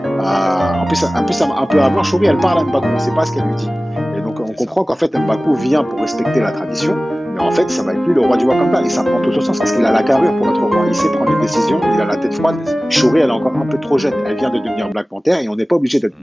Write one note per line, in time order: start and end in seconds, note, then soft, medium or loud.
0.04 0.58 C#3 medium
0.04 0.56 A#3 soft
0.04 0.56 F4 soft
0.04 0.21 C#5 medium
0.31 0.46 D#5 medium
0.46 0.60 C5 medium
0.59 1.14 F2 medium
0.59 0.73 D5 medium
0.74 0.87 F5 medium
0.87 1.12 A#5 medium
1.15 1.56 G#3 medium
1.15 1.56 A#3 soft
1.15 1.56 D4 medium
1.15 1.29 G5 loud
1.29 1.43 F5 medium
1.42 1.68 G#5 medium
1.70 2.25 G2 medium
1.70 2.22 G3 soft
1.70 2.23 A#3 medium
1.70 2.23 D#4 medium
1.70 1.84 D#5 loud
1.84 1.98 G5 medium
1.97 2.23 C6 medium
2.24 2.80 G#2 medium
2.24 2.78 F3 soft
2.24 2.78 C4 soft
2.24 2.78 F4 medium
2.24 2.39 A#5 medium
2.39 2.53 G#5 medium
2.53 2.67 C6 medium
2.68 2.82 G5 medium
2.83 3.37 A#2 medium
2.83 3.35 G3 medium
2.83 3.36 A#3 soft
2.83 3.36 D#4 soft
2.83 2.96 D#5 medium
2.96 3.10 G5 medium
3.10 3.39 A#5 medium
3.38 3.96 A#2 medium
3.38 3.93 G#3 soft
3.38 3.93 A#3 soft
3.38 3.94 D4 soft
3.38 3.67 G5 medium
3.67 3.97 F5 medium
3.96 4.39 D#3 soft
3.96 4.45 A#3 soft
3.96 4.45 D#4 soft
3.96 4.50 D#5 medium
5.15 5.29 D#3 medium
5.15 5.96 G4 medium
5.15 5.95 G5 medium
5.29 5.44 D#4 soft
5.44 5.58 A#3 medium
5.57 5.71 G3 medium
5.71 5.85 A#3 medium
5.85 5.97 F4 medium
5.98 6.13 D4 soft
5.98 6.25 F4 medium
5.98 6.26 F5 medium
6.12 6.27 A#3 soft
6.25 6.40 D#3 medium
6.25 6.52 D#4 medium
6.25 6.82 D#5 medium
6.40 6.55 G4 medium
6.54 6.69 D#4 soft
6.67 6.80 A#3 medium
6.80 6.95 D#3 medium
6.80 7.24 A#3 medium
6.80 7.35 A#4 medium
6.95 7.11 G4 soft
7.10 7.26 D#4 medium
7.25 7.40 A#3 soft
7.39 7.54 F3 medium
7.39 8.20 G#4 medium
7.39 8.19 G#5 loud
7.54 7.69 F4 medium
7.69 7.83 C4 medium
7.82 7.96 G#3 medium
7.95 8.09 C4 medium
8.09 8.24 E4 medium
8.23 8.38 C4 medium
8.23 8.49 G4 medium
8.23 8.48 G5 medium
8.36 8.51 E4 medium
8.50 8.65 F3 medium
8.50 9.03 F4 medium
8.50 9.02 F5 loud
8.65 8.79 C4 medium
8.79 8.93 G#3 medium
8.93 9.06 C4 medium
9.06 9.20 F3 medium
9.06 9.33 C4 medium
9.06 9.57 C5 medium
9.21 9.35 G#3 medium
9.35 9.49 C4 medium
9.47 9.60 G#3 medium
9.60 9.75 G#3 medium
9.60 9.87 D#4 medium
9.60 9.77 D#5 loud
9.75 9.89 C4 medium
9.87 10.03 G#3 medium
9.87 10.14 G4 medium
9.87 10.15 G5 medium
10.02 10.17 C4 medium
10.15 10.28 G#3 medium
10.15 10.42 G#4 medium
10.15 10.43 G#5 medium
10.29 10.44 G#3 medium
10.43 10.58 C4 medium
10.43 10.70 A#4 medium
10.43 10.71 A#5 medium
10.58 10.71 G#3 medium
10.71 10.85 F3 medium
10.71 10.97 C5 medium
10.71 10.99 C6 loud
10.86 11.00 C#4 medium
10.99 11.13 G#3 medium
10.99 11.25 C#5 medium
10.99 11.23 C#6 loud
11.14 11.27 C#4 medium
11.27 11.40 D#3 medium
11.27 11.52 C5 medium
11.27 11.54 C6 loud
11.40 11.54 D#4 medium
11.54 11.68 A#3 medium
11.54 11.80 A#4 medium
11.54 11.78 A#5 loud
11.68 11.82 G3 medium
11.82 11.95 F3 medium
11.82 11.95 G#4 medium
11.82 12.33 G#5 loud
11.97 12.11 G#4 medium
12.11 12.25 C#4 medium
12.25 12.39 G#3 medium
12.39 12.52 E3 medium
12.53 12.68 E4 medium
12.66 12.94 D4 medium
12.66 12.95 D5 medium
12.81 12.96 B3 medium
12.96 13.10 D#3 medium
12.96 13.09 C4 medium
12.96 13.54 C5 medium
13.11 13.26 C4 medium
13.26 13.40 G#3 medium
13.40 13.54 C4 medium
13.54 13.68 D#3 medium
13.68 13.83 D#4 medium
13.83 13.98 A#3 medium
13.96 14.11 G3 soft
14.11 14.24 G#3 medium
14.11 14.25 C5 medium
14.25 14.40 G#3 soft
14.25 14.39 D#5 medium
14.39 14.54 C4 soft
14.39 14.64 G#5 medium
14.53 14.68 D#4 soft
14.67 14.80 G#3 soft
14.67 14.81 F5 medium
14.81 14.92 G#3 soft
14.81 14.92 D#5 medium